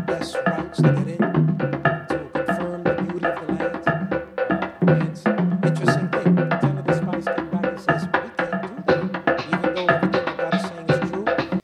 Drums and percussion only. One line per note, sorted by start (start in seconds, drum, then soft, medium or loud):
0.08 cowbell soft
0.08 djembe slap medium
0.08 djembe tone medium
0.21 bombo rim soft
0.21 djembe tone medium
0.33 bombo rim soft
0.33 cowbell soft
0.33 djembe slap soft
0.46 bombo rim medium
0.46 high conga medium
0.58 djembe slap medium
0.58 high conga soft
0.58 djembe bass medium
0.72 bombo rim soft
0.83 bombo low medium
0.83 cowbell medium
0.83 djembe tone medium
0.83 low conga medium
0.83 djembe bass medium
0.97 djembe slap medium
0.97 djembe tone medium
0.97 high conga medium
1.10 high conga soft
1.22 bombo rim medium
1.34 djembe slap medium
1.34 djembe bass medium
1.48 bombo rim soft
1.48 djembe tone medium
1.48 high conga medium
1.59 cowbell soft
1.59 djembe tone medium
1.73 bombo rim soft
1.73 djembe slap medium
1.73 djembe tone medium
1.85 bombo rim medium
1.85 bombo low loud
1.85 djembe slap soft
1.85 djembe bass medium
1.85 low conga medium
1.99 djembe slap soft
2.10 cowbell soft
2.10 djembe slap medium
2.10 djembe tone medium
2.10 djembe bass medium
2.24 djembe slap soft
2.35 cowbell soft
2.35 djembe tone medium
2.48 bombo rim medium
2.48 djembe tone medium
2.48 high conga soft
2.60 bombo rim soft
2.60 djembe slap medium
2.60 djembe tone medium
2.74 bombo rim soft
2.85 bombo low loud
2.85 cowbell medium
2.85 djembe tone medium
2.85 djembe bass medium
2.85 low conga medium
2.98 djembe slap medium
2.98 djembe tone medium
2.98 high conga soft
3.09 djembe tone medium
3.09 high conga soft
3.23 bombo rim medium
3.23 cowbell soft
3.23 djembe tone medium
3.37 djembe slap medium
3.49 bombo rim soft
3.49 djembe tone soft
3.49 high conga soft
3.49 djembe bass medium
3.60 cowbell medium
3.60 djembe tone medium
3.60 high conga soft
3.74 bombo rim soft
3.74 djembe slap medium
3.74 djembe tone medium
3.86 bombo rim medium
3.86 bombo low medium
3.86 djembe slap soft
3.86 djembe tone medium
3.86 djembe bass medium
3.86 low conga medium
4.01 djembe slap soft
4.01 high conga soft
4.11 cowbell medium
4.11 djembe slap medium
4.11 djembe bass medium
4.26 djembe slap soft
4.38 cowbell medium
4.50 bombo rim medium
4.50 high conga soft
4.50 djembe bass medium
4.62 bombo rim soft
4.62 djembe slap medium
4.75 bombo rim soft
4.87 bombo low medium
4.87 cowbell medium
4.87 djembe tone medium
4.87 djembe bass medium
4.87 low conga medium
5.00 djembe slap medium
5.00 high conga soft
5.13 high conga soft
5.26 bombo rim medium
5.26 cowbell soft
5.38 djembe slap medium
5.51 bombo rim soft
5.51 high conga medium
5.63 cowbell soft
5.63 high conga soft
5.76 bombo rim soft
5.76 djembe slap medium
5.88 bombo rim medium
5.88 bombo low medium
5.88 djembe slap soft
5.88 low conga medium
5.88 djembe bass medium
6.02 djembe slap soft
6.02 high conga medium
6.13 cowbell soft
6.13 djembe slap medium
6.13 djembe tone medium
6.26 djembe slap soft
6.26 djembe tone medium
6.38 cowbell soft
6.51 bombo rim medium
6.51 djembe slap medium
6.51 high conga medium
6.63 bombo rim soft
6.63 djembe slap medium
6.63 djembe tone medium
6.77 bombo rim soft
6.88 bombo rim soft
6.88 bombo low medium
6.88 cowbell medium
6.88 djembe tone loud
6.88 djembe tone medium
6.88 low conga medium
6.88 djembe bass medium
7.02 bombo rim soft
7.02 djembe slap soft
7.02 high conga medium
7.13 djembe tone medium
7.26 bombo rim medium
7.26 cowbell soft
7.26 djembe slap soft
7.38 djembe slap medium
7.38 djembe tone loud
7.52 djembe tone soft
7.52 high conga medium
7.63 cowbell soft
7.63 djembe tone medium
7.63 high conga soft
7.77 djembe slap soft
7.88 bombo rim medium
7.88 bombo low medium
7.88 djembe tone medium
7.88 high conga soft
7.88 djembe bass medium
7.88 low conga medium
8.02 djembe slap soft
8.02 high conga medium
8.14 cowbell soft
8.14 djembe slap medium
8.14 djembe slap loud
8.14 djembe tone medium
8.39 cowbell soft
8.39 djembe slap medium
8.39 high conga soft
8.52 bombo rim medium
8.52 djembe slap soft
8.52 high conga soft
8.63 bombo rim soft
8.63 djembe slap medium
8.77 bombo rim soft
8.77 high conga soft
8.88 bombo low loud
8.88 cowbell medium
8.88 djembe tone medium
8.88 djembe tone loud
8.88 djembe bass medium
8.88 low conga medium
8.88 shekere medium
9.01 djembe slap medium
9.01 high conga medium
9.14 djembe slap medium
9.14 high conga soft
9.27 bombo rim medium
9.27 cowbell medium
9.27 djembe tone loud
9.38 djembe slap medium
9.38 shekere medium
9.52 bombo rim soft
9.52 djembe slap medium
9.52 djembe tone medium
9.52 high conga medium
9.64 cowbell medium
9.64 djembe tone loud
9.64 high conga soft
9.76 bombo rim soft
9.76 djembe slap medium
9.76 shekere soft
9.88 bombo rim loud
9.88 bombo low medium
9.88 djembe slap soft
9.88 djembe slap medium
9.88 low conga medium
9.88 djembe bass medium
9.88 shekere soft
10.03 high conga medium
10.03 djembe tone loud
10.13 cowbell medium
10.13 djembe slap medium
10.13 djembe tone medium
10.13 shekere medium
10.27 djembe slap medium
10.27 djembe slap soft
10.27 shekere soft
10.39 cowbell soft
10.52 bombo rim medium
10.52 high conga medium
10.52 shekere soft
10.64 bombo rim soft
10.64 djembe slap medium
10.78 bombo rim soft
10.88 bombo low loud
10.88 cowbell medium
10.88 djembe tone medium
10.88 low conga medium
10.88 djembe bass medium
10.88 shekere medium
11.02 djembe slap medium
11.02 djembe tone loud
11.02 high conga medium
11.13 djembe tone medium
11.13 high conga soft
11.27 bombo rim medium
11.27 cowbell medium
11.27 djembe tone medium
11.27 shekere soft
11.38 djembe slap medium
11.38 djembe tone loud
11.38 shekere soft
11.52 bombo rim soft
11.52 djembe tone medium
11.52 high conga medium
11.52 djembe tone medium